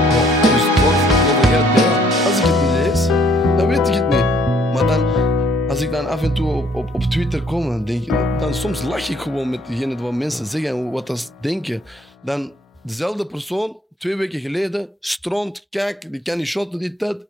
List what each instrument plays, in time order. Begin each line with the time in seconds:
Already playing: fingered electric bass D#2, overdriven electric guitar D#3 F#3 B3, grand piano D#3 D#4 F#4 B4 D#5 F#5, violin section G#4 G#5
0.10 overdriven electric guitar B3 D#4 F#4, hi-hat pedal, open hi-hat, tambourine
0.27 open hi-hat
0.43 overdriven electric guitar F#3 B3 D#4 F#4, grand piano D#4 F#4 B4 D#5 G#5, snare, hi-hat pedal, open hi-hat, tambourine
0.60 hi-hat pedal
0.77 fingered electric bass F#2, overdriven electric guitar B3 D#4 F#4, kick, hi-hat pedal, open hi-hat, tambourine
0.93 snare, open hi-hat
1.10 overdriven electric guitar D#3 F#3 B3 D#4 F#4, grand piano D#4 F#4 B4 D#5 F#5, kick, hi-hat pedal, open hi-hat, tambourine
1.27 hi-hat pedal
1.43 fingered electric bass A2, overdriven electric guitar B3 D#4 F#4, grand piano D#4 F#4 B4 D#5 F#5, violin section F#4 F#5, kick, hi-hat pedal, open hi-hat, tambourine
1.76 overdriven electric guitar F#3 B3 D#4 F#4, grand piano D#4 F#4 B4 C#5 D#5 F#5, snare, hi-hat pedal, open hi-hat, tambourine
2.10 overdriven electric guitar B3 D#4 F#4, hi-hat pedal, open hi-hat, tambourine
2.43 fingered electric bass E2, grand piano G3 E4 F#4 B4
2.94 fingered electric bass E2
3.10 grand piano B3 G4
3.44 fingered electric bass E2, grand piano G3 E4 F#4
3.77 grand piano E4 B4
4.12 fingered electric bass B1, grand piano E4 C#5
4.47 fingered electric bass B2
4.80 fingered electric bass A1, grand piano D#4 B4
5.15 fingered electric bass B1, grand piano B3 D#4 F#4
6.23 fingered electric bass B1
6.97 fingered electric bass B1
8.10 fingered electric bass B1, grand piano B1 D#4 F#4 B4
8.14 grand piano D#5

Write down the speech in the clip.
ja. Dus zoals, zoals dat jij denkt. Ja. Als ik het niet lees, dan weet ik het niet. Maar dan, als ik dan af en toe op, op, op Twitter kom, dan, denk ik, dan soms lach ik gewoon met degene wat mensen zeggen en wat dat ze denken. Dan dezelfde persoon, twee weken geleden, stront, kijk, die kan niet shotten die tijd.